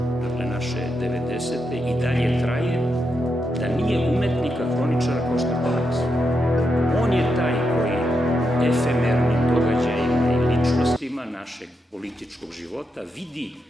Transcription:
0.00 10.96 E2 medium
0.00 10.96 B2 medium
0.00 10.96 B3 medium
0.00 10.96 F#4 medium
0.00 10.96 E5 medium
0.00 10.96 F#5 medium
3.81 9.55 E4 medium
6.58 10.96 A4 medium
9.56 10.96 E4 medium

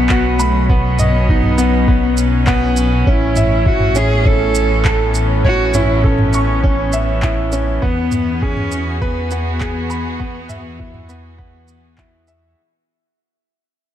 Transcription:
0.00 3.04 B1 medium
0.00 3.07 B2 medium
0.00 3.08 F#3 medium
0.00 0.40 B3 loud
0.00 0.70 B3 medium
0.00 9.74 C#4 medium
0.00 0.10 F#4 medium
0.00 3.09 B4 medium
0.09 0.38 F#4 medium
0.09 kick loud
0.09 clap medium
0.38 0.70 A3 medium
0.38 0.68 B5 medium
0.38 shaker medium
0.69 2.77 B3 loud
0.69 0.98 B3 medium
0.69 kick loud
0.99 1.27 D#5 medium
0.99 mid tom medium
0.99 shaker medium
1.29 1.57 D#4 medium
1.29 kick loud
1.43 mid tom medium
1.58 1.75 B3 medium
1.58 shaker medium
1.88 2.16 B3 medium
1.88 kick loud
2.17 shaker medium
2.47 2.76 B3 loud
2.47 kick loud
2.47 clap medium
2.77 shaker medium
3.07 7.83 A2 medium
3.07 3.35 C#4 medium
3.07 3.69 E4 medium
3.07 kick loud
3.36 3.65 E5 medium
3.36 mid tom medium
3.36 shaker medium
3.54 12.58 E3 medium
3.66 3.94 E4 medium
3.66 3.98 F#4 medium
3.66 kick loud
3.80 mid tom medium
3.95 4.13 C#4 medium
3.95 4.29 G#4 loud
3.95 shaker medium
4.11 12.58 B3 medium
4.25 4.54 C#4 medium
4.25 5.16 A4 loud
4.25 kick loud
4.55 shaker medium
4.85 5.13 A4 medium
4.85 kick loud
4.85 clap medium
5.15 shaker medium
5.44 5.76 F#4 loud
5.44 5.73 C#5 medium
5.44 kick medium
5.74 6.03 C#4 medium
5.74 6.06 E4 loud
5.74 mid tom medium
5.74 shaker medium
6.04 7.23 C#4 medium
6.04 6.32 A4 medium
6.04 kick loud
6.18 mid tom medium
6.33 6.62 C#6 medium
6.33 shaker medium
6.64 6.92 C#4 medium
6.64 kick loud
6.93 7.21 E5 medium
6.93 shaker medium
7.22 7.51 E4 medium
7.22 kick loud
7.22 clap medium
7.52 7.70 C#4 medium
7.52 shaker medium
7.82 12.55 E2 medium
7.82 8.10 B3 medium
7.82 8.44 B3 loud
7.82 kick loud
8.12 mid tom medium
8.12 shaker medium
8.31 12.57 G#4 medium
8.42 9.04 C#4 loud
8.42 8.70 G#4 medium
8.42 kick loud
8.57 12.58 F#4 medium
8.57 mid tom medium
8.72 shaker medium
9.02 11.99 B3 loud
9.02 9.30 B4 medium
9.02 kick loud
9.31 9.59 B3 medium
9.31 shaker medium
9.60 9.89 G#4 medium
9.60 kick loud
9.60 clap medium
9.90 10.18 B5 medium
9.90 shaker medium
10.20 10.48 B3 medium
10.20 kick loud
10.49 10.78 E5 medium
10.49 mid tom medium
10.49 shaker medium
10.79 11.07 E4 medium
10.79 kick loud
10.94 mid tom medium
11.09 11.26 B3 medium
11.09 shaker medium
11.38 11.67 B3 medium
11.38 kick loud
11.68 shaker medium
11.98 12.26 E4 medium
11.98 kick loud
11.98 clap medium
12.28 12.45 E5 medium
12.28 shaker medium

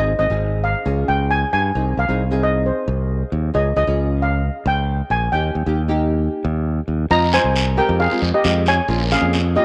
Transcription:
0.00 0.14 G#1 medium
0.00 0.10 D#4 medium
0.00 0.10 G#4 medium
0.19 0.28 G#1 medium
0.19 0.26 C4 medium
0.19 0.26 D#4 medium
0.19 0.26 G#4 medium
0.19 0.65 D#5 medium
0.30 0.74 G#1 medium
0.30 0.84 C4 medium
0.30 0.84 D#4 medium
0.30 0.84 G#4 medium
0.64 1.10 F5 medium
0.85 1.03 C#2 medium
0.85 1.57 C#4 medium
0.85 1.58 F4 medium
0.85 1.58 G#4 medium
1.08 1.43 C#2 medium
1.08 1.29 G5 medium
1.31 1.52 G#5 medium
1.53 1.71 G2 medium
1.53 1.95 G#5 medium
1.75 1.93 C2 medium
1.75 1.96 C4 medium
1.75 1.96 D#4 medium
1.75 1.96 G#4 medium
1.97 2.06 C2 medium
1.97 2.40 F5 medium
2.08 2.70 C2 medium
2.08 2.22 C4 medium
2.08 2.22 D#4 medium
2.08 2.23 G#4 medium
2.31 2.85 C4 medium
2.31 2.85 D#4 medium
2.31 2.85 G#4 medium
2.43 2.66 D#5 medium
2.66 3.29 C5 medium
2.88 3.22 C2 medium
3.32 3.49 D#2 medium
3.54 3.72 C#2 medium
3.54 3.68 C#4 medium
3.54 3.68 F4 medium
3.54 3.68 G#4 medium
3.54 3.75 D#5 medium
3.76 3.85 C#2 medium
3.76 3.83 C#4 medium
3.76 3.83 F4 medium
3.76 3.83 G#4 medium
3.76 4.23 D#5 medium
3.87 4.48 C#2 medium
3.87 4.41 C#4 medium
3.87 4.41 F4 medium
3.87 4.42 G#4 medium
4.22 4.63 F5 medium
4.66 5.01 C#2 loud
4.66 5.13 G5 medium
5.10 5.28 A#1 medium
5.10 5.34 G#5 medium
5.32 5.50 D#2 medium
5.32 5.53 A#3 medium
5.32 5.53 D#4 medium
5.32 5.54 G4 medium
5.32 6.62 G5 medium
5.55 5.64 D#2 medium
5.66 6.27 D#2 medium
5.66 5.80 A#3 medium
5.66 5.80 D#4 medium
5.66 5.80 G4 medium
5.88 6.42 A#3 medium
5.88 6.42 D#4 medium
5.88 6.42 G4 medium
6.45 6.79 D#2 medium
6.88 7.06 D#2 medium
7.10 7.37 F2 loud
7.10 7.24 G#3 medium
7.10 7.24 C4 medium
7.10 7.24 F4 medium
7.10 7.22 D#5 medium
7.10 7.21 A#5 loud
7.10 long guiro medium
7.33 7.60 G#3 medium
7.33 7.60 C4 medium
7.33 7.60 F4 medium
7.33 7.75 C5 medium
7.33 7.79 G#5 loud
7.33 short guiro medium
7.44 7.79 C2 medium
7.56 short guiro medium
7.77 7.97 G#3 medium
7.77 7.97 C4 medium
7.77 7.98 G4 medium
7.77 7.99 A#4 medium
7.77 8.01 G5 medium
7.89 8.06 F2 medium
8.00 8.31 G#4 medium
8.00 8.31 F5 medium
8.00 long guiro medium
8.11 8.31 G#3 medium
8.11 8.31 C4 medium
8.11 8.31 F4 medium
8.22 8.31 F2 medium
8.34 8.65 G4 medium
8.34 8.65 D#5 medium
8.44 8.79 F2 medium
8.44 8.71 G#3 medium
8.44 8.71 C4 medium
8.44 8.71 G4 medium
8.44 short guiro medium
8.66 9.09 C#5 medium
8.66 9.13 G#5 medium
8.66 short guiro medium
8.88 9.14 A#1 medium
8.88 9.02 A#3 medium
8.88 9.02 C#4 medium
8.88 9.02 F4 medium
8.88 long guiro medium
9.11 9.37 A#3 medium
9.11 9.38 C#4 medium
9.11 9.53 G#4 medium
9.11 9.38 G#4 medium
9.11 9.53 F5 medium
9.11 short guiro medium
9.22 9.56 F2 medium
9.33 short guiro medium
9.55 9.64 A#3 medium
9.55 9.64 C#4 medium
9.55 9.64 F4 medium
9.55 9.64 G4 medium
9.55 9.64 D#5 medium

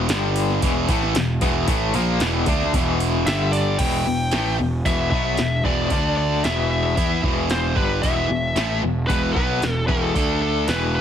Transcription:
0.09 0.58 G1 loud
0.09 0.61 G2 medium
0.09 0.62 D3 medium
0.09 0.62 G3 loud
0.09 snare loud
0.09 open hi-hat medium
0.36 open hi-hat medium
0.51 snare soft
0.62 0.87 E1 medium
0.62 0.88 E2 loud
0.62 0.88 B2 loud
0.62 0.88 E3 loud
0.62 kick loud
0.62 open hi-hat medium
0.88 1.13 A1 medium
0.88 1.14 A2 loud
0.88 1.15 E3 loud
0.88 1.15 A3 loud
0.88 kick loud
0.88 open hi-hat medium
1.03 snare soft
1.15 1.40 E1 medium
1.15 1.36 E2 medium
1.15 1.37 B2 medium
1.15 snare loud
1.15 open hi-hat medium
1.41 1.66 E1 medium
1.41 1.67 E2 medium
1.41 1.68 B2 medium
1.41 1.67 E3 loud
1.41 kick loud
1.41 open hi-hat medium
1.68 1.92 A1 medium
1.68 1.94 A2 medium
1.68 1.94 E3 loud
1.68 1.94 A3 loud
1.68 kick loud
1.68 open hi-hat medium
1.94 2.19 A#1 loud
1.94 2.20 A#2 medium
1.94 2.20 F3 medium
1.94 2.21 A#3 loud
1.94 open hi-hat medium
2.20 2.45 E1 medium
2.20 2.47 E2 medium
2.20 2.47 B2 medium
2.20 2.47 E3 loud
2.20 snare loud
2.20 open hi-hat medium
2.46 2.71 D2 medium
2.46 2.73 D3 medium
2.46 2.73 A3 loud
2.46 2.74 D4 loud
2.46 kick medium
2.46 open hi-hat medium
2.61 snare soft
2.73 3.23 E1 medium
2.73 3.26 E2 medium
2.73 3.26 B2 loud
2.73 3.26 E3 medium
2.73 kick loud
2.73 open hi-hat medium
3.00 open hi-hat medium
3.26 3.76 G1 medium
3.26 3.79 G2 medium
3.26 3.79 D3 loud
3.26 3.79 G3 medium
3.26 3.52 E5 medium
3.26 snare medium
3.26 open hi-hat medium
3.53 3.80 D5 medium
3.53 open hi-hat medium
3.78 4.04 E1 medium
3.78 4.05 E2 medium
3.78 4.06 B2 medium
3.78 4.06 E3 medium
3.78 4.54 G5 medium
3.78 kick loud
3.78 open hi-hat soft
3.78 crash medium
4.07 4.31 E1 medium
4.07 4.27 E2 medium
4.07 4.27 B2 medium
4.32 4.58 A1 medium
4.32 4.58 A2 medium
4.32 4.58 E3 medium
4.32 4.59 A3 loud
4.32 snare loud
4.32 open hi-hat soft
4.59 4.84 E1 medium
4.59 4.80 E2 medium
4.59 4.81 B2 medium
4.85 5.10 E1 medium
4.85 5.12 E2 medium
4.85 5.11 B2 medium
4.85 5.12 E3 loud
4.85 5.09 E5 loud
4.85 kick loud
4.85 open hi-hat soft
5.10 5.36 B1 medium
5.10 5.38 B2 medium
5.10 5.38 F#3 medium
5.10 5.38 B3 medium
5.10 5.64 E5 loud
5.10 kick loud
5.37 5.63 E1 medium
5.37 5.60 E2 medium
5.37 5.60 B2 medium
5.37 snare medium
5.37 open hi-hat soft
5.64 5.89 E1 medium
5.64 5.90 E2 medium
5.64 5.91 B2 medium
5.64 5.91 E3 medium
5.64 6.14 D5 medium
5.64 kick loud
5.90 6.40 D2 medium
5.90 6.43 D3 medium
5.90 6.44 A3 medium
5.90 6.44 D4 medium
5.90 kick loud
5.90 open hi-hat medium
6.17 6.44 D5 medium
6.44 6.94 E1 medium
6.44 6.96 E2 medium
6.44 6.96 B2 medium
6.44 6.95 E3 medium
6.44 6.70 E5 medium
6.44 snare loud
6.44 open hi-hat soft
6.71 7.20 E5 medium
6.97 7.22 E2 medium
6.97 7.23 E3 medium
6.97 7.23 B3 medium
6.97 7.23 E4 medium
6.97 kick medium
6.97 open hi-hat soft
7.23 7.73 E1 medium
7.23 7.75 E2 medium
7.23 7.76 B2 medium
7.23 7.76 E3 loud
7.23 kick loud
7.50 7.76 C5 medium
7.50 snare loud
7.50 open hi-hat soft
7.76 8.01 G1 medium
7.76 8.02 G2 medium
7.76 8.02 D3 medium
7.76 8.02 G3 loud
7.76 8.01 B4 medium
7.76 kick loud
8.02 8.28 E1 medium
8.02 8.29 E2 medium
8.02 8.29 B2 medium
8.02 8.29 E3 medium
8.02 8.78 E5 medium
8.02 kick loud
8.02 open hi-hat soft
8.29 8.54 E1 medium
8.29 8.51 E2 medium
8.29 8.51 B2 medium
8.56 8.81 A1 medium
8.56 8.81 A2 medium
8.56 8.82 E3 medium
8.56 8.82 A3 medium
8.56 snare loud
8.56 open hi-hat soft
8.82 9.07 E1 medium
8.82 9.04 E2 medium
8.82 9.04 B2 medium
9.07 9.34 E1 medium
9.07 9.35 E2 medium
9.07 9.34 B2 medium
9.07 9.35 E3 medium
9.07 9.32 B4 loud
9.07 kick medium
9.07 open hi-hat soft
9.33 9.60 B1 medium
9.33 9.60 B2 medium
9.33 9.61 F#3 medium
9.33 9.61 B3 medium
9.33 9.84 B4 loud
9.33 kick loud
9.61 9.87 E1 medium
9.61 9.83 E2 medium
9.61 9.83 B2 medium
9.61 snare medium
9.61 open hi-hat soft
9.87 10.13 E1 medium
9.87 10.14 E2 medium
9.87 10.14 B2 medium
9.87 10.15 E3 medium
9.87 10.41 A4 medium
9.87 kick medium
10.15 10.64 D2 medium
10.15 10.67 D3 medium
10.15 10.67 A3 loud
10.15 10.68 D4 medium
10.15 kick loud
10.15 open hi-hat soft
10.42 10.68 A4 medium
10.67 11.01 E1 medium
10.67 11.01 E2 medium
10.67 11.01 B2 medium
10.67 11.01 E3 medium
10.67 10.94 B4 medium
10.67 snare medium
10.67 open hi-hat soft
10.95 11.01 B4 medium

